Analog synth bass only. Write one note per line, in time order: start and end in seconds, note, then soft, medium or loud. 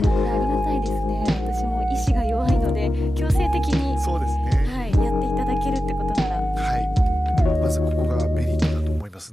0.04 1.22 G#1 loud
1.27 2.04 A#1 medium
2.08 2.45 C2 medium
2.49 4.49 C#2 loud
4.53 4.89 F1 medium
4.94 6.12 F#1 loud
6.17 6.94 G#1 loud
6.97 7.34 D2 loud
7.39 9.03 D#2 loud